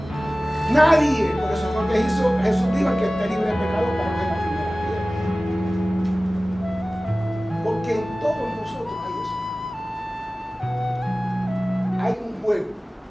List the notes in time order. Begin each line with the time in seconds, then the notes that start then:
Already playing: E2 C#3 G#3 B3 E4
0.10 D2 F#3 A4 A5
1.38 F#5
1.79 B2 F#3 C#4 D4 G#5
2.44 F#5
2.64 C#5 E5
3.30 F#5
3.49 E2 G#2 E3 F#3 B4 G#5
4.37 G#4
5.25 F#3 G#3 E4
6.61 E5
6.82 F#5
7.05 A2 E5
7.50 E3 G#5
7.93 A3 A5
8.39 C#4
8.84 B5
9.74 A5
10.60 B2 F#5
11.02 F#3 G#5
11.47 C#4 E5
11.85 G#5
11.89 F#4 F#5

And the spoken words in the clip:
Nadie, por eso fue que hizo, Jesús dijo, el que esté libre de pecado, que arroje la primera piedra. Porque en todos nosotros hay eso. Hay un juego.